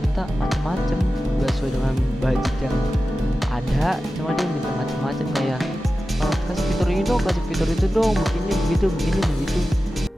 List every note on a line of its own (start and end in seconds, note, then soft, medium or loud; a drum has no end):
0.00 0.38 D3 medium
0.00 0.38 A3 medium
0.00 0.38 B3 medium
0.00 0.39 B4 medium
0.00 kick loud
0.05 ride medium
0.17 high conga medium
0.28 0.45 E1 loud
0.28 ride medium
0.28 low conga medium
0.41 0.74 D3 medium
0.41 0.74 A3 medium
0.41 0.74 B3 medium
0.41 0.74 G4 loud
0.52 kick loud
0.52 snare loud
0.52 clap loud
0.52 ride medium
0.76 0.94 E1 medium
0.76 2.32 D3 medium
0.76 2.32 A3 medium
0.76 2.32 B3 medium
0.76 2.32 B4 medium
0.76 ride medium
0.76 high conga medium
1.00 kick loud
1.00 ride medium
1.14 snare soft
1.14 high conga medium
1.25 1.42 E1 loud
1.25 ride medium
1.38 snare soft
1.38 low conga medium
1.49 kick loud
1.49 snare loud
1.49 clap loud
1.49 open hi-hat medium
1.62 snare soft
1.73 1.91 E1 medium
1.73 ride medium
1.87 ride soft
1.97 kick loud
1.97 ride medium
2.11 high conga medium
2.22 2.39 E1 loud
2.22 ride medium
2.35 2.68 D3 medium
2.35 2.68 A3 medium
2.35 2.68 B3 medium
2.35 2.68 G4 loud
2.35 ride soft
2.46 kick loud
2.46 snare loud
2.46 clap loud
2.46 ride medium
2.59 ride soft
2.70 2.87 E1 medium
2.70 4.25 D3 medium
2.70 4.25 A3 medium
2.70 4.26 B3 medium
2.70 4.26 B4 medium
2.70 snare soft
2.70 ride medium
2.70 high conga medium
2.84 snare soft
2.93 kick loud
2.93 ride medium
3.08 ride soft
3.08 high conga medium
3.18 3.36 E1 loud
3.18 ride medium
3.32 ride soft
3.42 kick medium
3.42 snare soft
3.42 clap loud
3.42 ride medium
3.67 3.84 E1 medium
3.67 snare loud
3.67 ride medium
3.67 low conga medium
3.80 snare loud
3.80 ride medium
3.91 snare loud
3.91 ride medium
4.04 snare loud
4.04 ride medium
4.04 high conga medium
4.15 ride medium
4.15 low conga medium
4.29 4.61 D3 medium
4.29 4.61 A3 medium
4.29 4.61 B3 medium
4.29 4.61 G4 loud
4.39 snare loud
4.39 clap loud
4.39 ride medium
4.63 5.34 D3 medium
4.63 5.34 A3 medium
4.63 5.34 B3 medium
4.63 5.34 B4 medium
4.63 snare soft
4.63 ride medium
4.63 high conga medium
4.87 snare loud
4.87 ride medium
5.01 ride soft
5.01 high conga medium
5.12 snare soft
5.12 ride medium
5.26 snare soft
5.26 low conga medium
5.36 5.47 D3 medium
5.36 5.47 A3 medium
5.36 5.47 B3 medium
5.36 5.47 G4 medium
5.36 clap loud
5.36 ride medium
5.49 ride soft
5.60 5.71 D3 medium
5.60 5.71 A3 medium
5.60 5.71 B3 medium
5.60 5.71 E4 medium
5.60 snare medium
5.60 ride medium
5.74 ride soft
5.74 high conga medium
5.84 kick loud
5.84 ride medium
5.84 shaker soft
5.98 high conga medium
5.98 shaker soft
6.09 6.26 E1 loud
6.09 open hi-hat loud
6.09 ride medium
6.09 shaker medium
6.21 6.55 E3 medium
6.21 6.55 G3 medium
6.21 6.55 D4 medium
6.21 6.55 F#4 loud
6.21 finger snap medium
6.21 ride soft
6.21 shaker soft
6.33 kick loud
6.33 snare loud
6.33 clap loud
6.33 ride medium
6.33 shaker soft
6.46 ride soft
6.46 shaker soft
6.57 6.74 E1 medium
6.57 8.12 E3 medium
6.57 8.13 G3 medium
6.57 8.13 D4 medium
6.57 8.13 A4 medium
6.57 open hi-hat loud
6.57 ride medium
6.57 high conga medium
6.57 shaker medium
6.70 snare medium
6.70 shaker soft
6.82 kick loud
6.82 ride medium
6.82 shaker soft
6.95 ride soft
6.95 high conga medium
6.95 shaker soft
7.06 7.23 E1 loud
7.06 snare soft
7.06 open hi-hat loud
7.06 ride medium
7.06 shaker medium
7.19 finger snap medium
7.19 shaker soft
7.30 kick loud
7.30 snare loud
7.30 clap loud
7.30 ride medium
7.30 shaker soft
7.44 shaker soft
7.54 7.71 E1 medium
7.54 finger snap medium
7.54 open hi-hat loud
7.54 ride medium
7.54 low conga medium
7.54 shaker medium
7.68 shaker soft
7.77 kick loud
7.77 ride medium
7.77 shaker soft
7.92 high conga medium
7.92 shaker soft
8.02 8.20 E1 loud
8.02 open hi-hat loud
8.02 ride medium
8.02 low conga medium
8.02 shaker medium
8.16 8.48 E3 medium
8.16 8.48 G3 medium
8.16 8.48 D4 medium
8.16 8.48 F#4 loud
8.16 finger snap medium
8.16 shaker soft
8.27 kick loud
8.27 snare loud
8.27 clap loud
8.27 ride medium
8.27 shaker soft
8.41 shaker soft
8.50 8.68 E1 medium
8.50 10.06 E3 medium
8.50 10.06 G3 medium
8.50 10.06 D4 medium
8.50 10.06 A4 medium
8.50 open hi-hat loud
8.50 ride medium
8.50 high conga medium
8.50 shaker medium
8.65 shaker soft
8.75 kick loud
8.75 ride medium
8.75 shaker soft
8.87 snare soft
8.87 high conga medium
8.87 shaker soft
8.99 9.16 E1 loud
8.99 open hi-hat loud
8.99 ride medium
8.99 shaker medium
9.13 finger snap medium
9.13 snare medium
9.13 low conga medium
9.13 shaker soft
9.23 kick loud
9.23 snare loud
9.23 clap loud
9.23 open hi-hat medium
9.23 shaker soft
9.37 snare soft
9.37 shaker soft
9.48 9.65 E1 medium
9.48 finger snap medium
9.48 open hi-hat loud
9.48 ride medium
9.48 shaker medium
9.61 ride soft
9.61 shaker soft
9.72 kick loud
9.72 ride medium
9.72 shaker soft
9.86 high conga medium
9.86 shaker soft
9.96 10.07 E1 loud
9.96 open hi-hat loud
9.96 ride medium
9.96 shaker medium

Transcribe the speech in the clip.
minta macem-macem. Nggak sesuai dengan budget yang ada cuma dia minta macem-macem. Kayak e, kasih fitur ini dong kasih fitur itu dong begini begitu begini begitu.